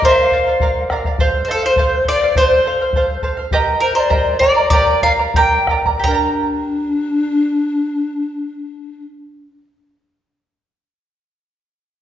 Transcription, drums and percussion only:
0.02 bombo low medium
0.31 bombo low soft
0.60 bombo low medium
0.90 bombo rim medium
0.90 bombo low soft
1.04 bombo low medium
1.18 bombo low medium
1.76 bombo low medium
2.05 bombo low medium
2.35 bombo low medium
2.93 bombo low medium
3.22 bombo low medium
3.51 bombo low medium
4.10 bombo low medium
4.40 bombo low medium
4.70 bombo low medium
5.02 bombo low medium
5.34 bombo low medium
5.67 bombo rim medium
5.67 bombo low medium
5.85 bombo low medium
6.04 bombo low medium

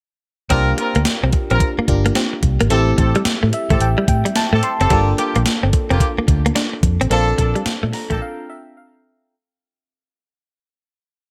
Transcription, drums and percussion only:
0.50 kick loud
0.50 closed hi-hat medium
0.78 closed hi-hat medium
0.95 closed hi-hat soft
1.05 snare loud
1.05 closed hi-hat medium
1.33 kick loud
1.33 closed hi-hat medium
1.50 closed hi-hat soft
1.60 kick medium
1.60 closed hi-hat medium
1.88 kick loud
1.88 closed hi-hat medium
2.06 closed hi-hat medium
2.15 snare loud
2.15 closed hi-hat medium
2.43 kick medium
2.43 closed hi-hat medium
2.60 closed hi-hat medium
2.70 closed hi-hat medium
2.98 kick medium
2.98 closed hi-hat medium
3.15 closed hi-hat soft
3.25 snare loud
3.25 closed hi-hat medium
3.53 closed hi-hat medium
3.70 kick loud
3.70 closed hi-hat soft
3.81 closed hi-hat medium
4.08 kick loud
4.08 closed hi-hat medium
4.26 closed hi-hat medium
4.36 snare loud
4.36 closed hi-hat medium
4.63 closed hi-hat medium
4.81 closed hi-hat medium
4.90 kick loud
4.90 closed hi-hat medium
5.18 closed hi-hat medium
5.35 closed hi-hat soft
5.46 snare loud
5.46 closed hi-hat medium
5.73 kick loud
5.73 closed hi-hat medium
5.91 closed hi-hat soft
6.00 kick medium
6.00 closed hi-hat medium
6.28 kick medium
6.28 closed hi-hat medium
6.46 closed hi-hat medium
6.56 snare loud
6.56 closed hi-hat medium
6.83 kick medium
6.83 closed hi-hat medium
7.01 closed hi-hat medium
7.11 closed hi-hat medium
7.38 kick medium
7.38 closed hi-hat medium
7.56 closed hi-hat soft
7.66 snare loud
7.66 closed hi-hat medium
7.93 snare medium
7.93 open hi-hat medium
8.11 kick loud
8.11 closed hi-hat soft

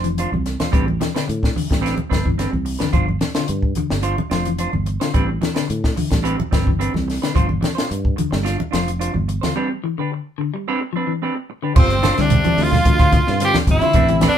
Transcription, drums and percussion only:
0.04 closed hi-hat soft
0.18 closed hi-hat medium
0.34 high conga medium
0.46 snare soft
0.46 closed hi-hat soft
0.60 snare medium
0.60 closed hi-hat soft
0.60 high conga medium
0.73 kick medium
0.73 closed hi-hat medium
0.88 high conga medium
1.01 snare medium
1.01 closed hi-hat soft
1.01 high conga medium
1.16 snare medium
1.16 closed hi-hat soft
1.29 closed hi-hat medium
1.43 kick medium
1.43 snare medium
1.56 open hi-hat medium
1.56 high conga medium
1.71 kick medium
1.71 snare medium
1.71 closed hi-hat soft
1.86 snare soft
1.86 closed hi-hat medium
1.98 high conga medium
2.11 kick medium
2.11 snare medium
2.11 closed hi-hat soft
2.25 kick medium
2.39 snare soft
2.39 closed hi-hat medium
2.53 high conga medium
2.66 open hi-hat medium
2.80 snare medium
2.80 closed hi-hat soft
2.80 high conga medium
2.93 kick medium
2.93 closed hi-hat soft
3.09 high conga medium
3.21 snare medium
3.21 closed hi-hat soft
3.21 high conga medium
3.35 snare medium
3.35 closed hi-hat soft
3.48 closed hi-hat medium
3.62 kick medium
3.75 closed hi-hat medium
3.75 high conga medium
3.90 snare medium
4.03 closed hi-hat medium
4.18 high conga medium
4.31 snare medium
4.31 closed hi-hat soft
4.45 closed hi-hat soft
4.58 closed hi-hat medium
4.73 high conga medium
4.86 closed hi-hat soft
5.01 snare medium
5.01 closed hi-hat soft
5.14 kick medium
5.14 closed hi-hat medium
5.42 snare medium
5.42 closed hi-hat soft
5.42 high conga medium
5.56 snare medium
5.56 closed hi-hat soft
5.70 closed hi-hat medium
5.84 kick medium
5.84 snare medium
5.97 open hi-hat medium
5.97 high conga medium
6.11 kick medium
6.11 snare medium
6.11 closed hi-hat soft
6.25 closed hi-hat medium
6.40 high conga medium
6.52 kick medium
6.52 snare medium
6.52 closed hi-hat soft
6.67 kick medium
6.81 closed hi-hat medium
6.94 snare soft
6.94 high conga medium
7.10 snare soft
7.10 open hi-hat medium
7.23 snare medium
7.23 closed hi-hat soft
7.36 kick medium
7.36 closed hi-hat medium
7.49 high conga medium
7.63 snare medium
7.63 closed hi-hat soft
7.63 high conga medium
7.78 snare medium
7.78 closed hi-hat soft
7.91 closed hi-hat medium
8.05 kick medium
8.18 closed hi-hat medium
8.18 high conga medium
8.32 snare medium
8.46 snare soft
8.46 closed hi-hat medium
8.60 high conga medium
8.73 snare medium
8.73 closed hi-hat soft
8.88 closed hi-hat soft
9.01 closed hi-hat medium
9.14 high conga medium
9.29 closed hi-hat medium
9.43 snare medium
9.43 closed hi-hat soft
9.43 high conga medium
11.76 kick medium
11.76 crash medium
11.76 low conga medium
11.90 closed hi-hat soft
12.03 snare medium
12.03 closed hi-hat medium
12.03 high conga medium
12.17 snare soft
12.17 closed hi-hat soft
12.30 closed hi-hat medium
12.30 low conga medium
12.44 closed hi-hat soft
12.44 high conga medium
12.58 open hi-hat medium
12.72 snare soft
12.72 low conga medium
12.85 kick medium
12.85 closed hi-hat medium
12.85 high conga medium
12.99 kick medium
12.99 snare soft
12.99 closed hi-hat soft
13.12 kick medium
13.12 closed hi-hat medium
13.12 high conga loud
13.27 snare soft
13.40 closed hi-hat medium
13.54 snare medium
13.54 closed hi-hat soft
13.54 high conga medium
13.67 kick medium
13.67 closed hi-hat medium
13.67 high conga medium
13.81 closed hi-hat soft
13.93 kick medium
13.93 closed hi-hat medium
13.93 low conga medium
14.08 closed hi-hat soft
14.21 snare medium
14.21 closed hi-hat medium
14.21 high conga loud

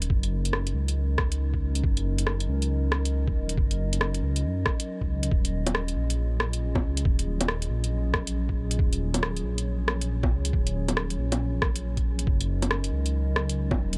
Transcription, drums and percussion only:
0.02 closed hi-hat medium
0.10 kick loud
0.23 closed hi-hat soft
0.45 closed hi-hat soft
0.53 cross-stick medium
0.67 closed hi-hat soft
0.88 closed hi-hat soft
1.18 kick loud
1.18 cross-stick medium
1.32 closed hi-hat soft
1.54 kick medium
1.75 closed hi-hat soft
1.84 kick loud
1.97 closed hi-hat soft
2.18 closed hi-hat medium
2.27 cross-stick medium
2.40 closed hi-hat soft
2.62 closed hi-hat medium
2.92 cross-stick loud
3.05 closed hi-hat medium
3.28 kick loud
3.49 closed hi-hat medium
3.58 kick loud
3.71 closed hi-hat soft
3.93 closed hi-hat medium
4.01 cross-stick loud
4.14 closed hi-hat soft
4.36 closed hi-hat medium
4.66 kick medium
4.66 cross-stick loud
4.80 closed hi-hat medium
5.01 kick medium
5.23 closed hi-hat medium
5.31 kick loud
5.45 closed hi-hat soft
5.67 closed hi-hat medium
5.67 low bongo medium
5.75 cross-stick loud
5.88 closed hi-hat soft
6.10 closed hi-hat medium
6.40 cross-stick loud
6.53 closed hi-hat medium
6.75 kick loud
6.75 low bongo medium
6.97 closed hi-hat medium
7.05 kick loud
7.19 closed hi-hat soft
7.41 closed hi-hat medium
7.41 low bongo medium
7.48 cross-stick loud
7.62 closed hi-hat soft
7.84 closed hi-hat medium
8.14 kick loud
8.14 cross-stick loud
8.27 closed hi-hat medium
8.49 kick medium
8.71 closed hi-hat medium
8.79 kick loud
8.93 closed hi-hat soft
9.14 closed hi-hat medium
9.14 low bongo soft
9.23 cross-stick loud
9.37 closed hi-hat soft
9.58 closed hi-hat medium
9.88 cross-stick loud
10.01 closed hi-hat medium
10.23 kick loud
10.23 low bongo soft
10.45 closed hi-hat medium
10.53 kick loud
10.67 closed hi-hat soft
10.88 closed hi-hat medium
10.88 low bongo soft
10.97 cross-stick loud
11.10 closed hi-hat soft
11.32 closed hi-hat medium
11.32 low bongo medium
11.62 kick loud
11.62 cross-stick loud
11.76 closed hi-hat medium
11.97 kick medium
11.97 closed hi-hat soft
12.19 closed hi-hat medium
12.27 kick loud
12.41 closed hi-hat soft
12.62 closed hi-hat soft
12.62 low bongo soft
12.71 cross-stick loud
12.84 closed hi-hat soft
13.06 closed hi-hat medium
13.36 cross-stick loud
13.49 closed hi-hat medium
13.71 kick loud
13.71 low bongo soft
13.93 closed hi-hat soft

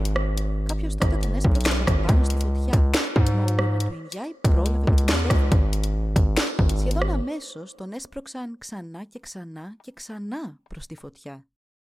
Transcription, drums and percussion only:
0.05 closed hi-hat medium
0.16 cross-stick loud
0.38 closed hi-hat medium
0.69 closed hi-hat medium
1.02 kick loud
1.02 cross-stick loud
1.02 closed hi-hat loud
1.23 closed hi-hat medium
1.45 kick medium
1.55 closed hi-hat soft
1.61 closed hi-hat medium
1.65 finger snap medium
1.65 snare loud
1.65 closed hi-hat medium
1.71 closed hi-hat medium
1.87 kick medium
1.87 cross-stick loud
1.87 closed hi-hat medium
2.09 kick loud
2.09 closed hi-hat medium
2.30 closed hi-hat loud
2.41 closed hi-hat medium
2.73 kick loud
2.73 closed hi-hat medium
2.94 finger snap medium
2.94 snare loud
2.94 closed hi-hat medium
3.16 kick medium
3.27 closed hi-hat medium
3.48 closed hi-hat medium
3.59 cross-stick loud
3.80 closed hi-hat medium
4.12 closed hi-hat medium
4.45 kick loud
4.45 closed hi-hat loud
4.66 closed hi-hat medium
4.87 kick medium
4.98 closed hi-hat medium
5.08 finger snap medium
5.08 snare loud
5.08 closed hi-hat medium
5.30 kick medium
5.30 cross-stick loud
5.30 closed hi-hat medium
5.52 kick loud
5.52 closed hi-hat medium
5.73 closed hi-hat loud
5.84 closed hi-hat medium
6.16 kick loud
6.16 closed hi-hat medium
6.37 finger snap medium
6.37 snare loud
6.37 closed hi-hat medium
6.59 kick medium
6.69 closed hi-hat medium
6.91 closed hi-hat medium
7.02 cross-stick loud
8.95 closed hi-hat medium
9.16 closed hi-hat medium
9.26 closed hi-hat medium
9.59 closed hi-hat medium
9.80 closed hi-hat medium
10.12 closed hi-hat medium
10.34 closed hi-hat medium
10.66 closed hi-hat medium
10.98 closed hi-hat medium

